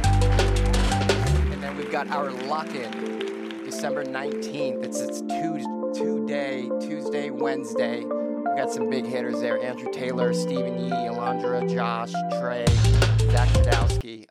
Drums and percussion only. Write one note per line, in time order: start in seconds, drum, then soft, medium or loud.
0.04 closed hi-hat medium
0.13 closed hi-hat soft
0.21 closed hi-hat medium
0.31 snare soft
0.39 snare loud
0.39 closed hi-hat loud
0.39 closed hi-hat medium
0.48 cross-stick soft
0.48 closed hi-hat soft
0.56 closed hi-hat medium
0.66 closed hi-hat soft
0.73 cross-stick soft
0.73 snare medium
0.73 closed hi-hat medium
0.78 snare medium
0.78 closed hi-hat medium
0.83 snare medium
0.83 closed hi-hat medium
0.87 snare medium
0.87 closed hi-hat medium
0.91 snare medium
0.91 closed hi-hat medium
1.01 snare soft
1.09 snare loud
1.09 closed hi-hat medium
1.27 cross-stick soft
1.27 closed hi-hat medium
1.35 cross-stick soft
1.35 closed hi-hat soft
12.67 kick loud
12.67 closed hi-hat loud
12.67 closed hi-hat medium
12.67 crash loud
12.77 snare soft
12.84 closed hi-hat medium
12.94 snare medium
12.94 closed hi-hat soft
13.02 snare loud
13.02 closed hi-hat medium
13.02 closed hi-hat loud
13.19 closed hi-hat medium
13.29 snare medium
13.37 closed hi-hat loud
13.37 open hi-hat medium
13.46 snare medium
13.55 kick loud
13.55 closed hi-hat medium
13.64 closed hi-hat soft
13.72 snare loud
13.72 closed hi-hat medium
13.81 kick medium
13.81 closed hi-hat soft
13.90 closed hi-hat medium